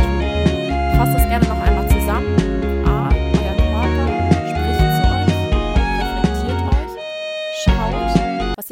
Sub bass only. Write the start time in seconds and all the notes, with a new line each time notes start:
Already playing: C#2
0.34 D#2
0.70 C#2
0.94 C#3
1.19 C#2
1.66 B1
1.90 C#2
2.27 F2
2.39 G#1
2.63 C#2
2.87 C#3
3.11 C#2
3.59 D#2
4.19 F2
4.55 D#2
4.79 D#3
5.04 F#2
5.52 F1
5.76 F#1
6.11 F#1
6.24 C#2
6.47 F2
7.68 F#1
8.03 G#1
8.39 F#1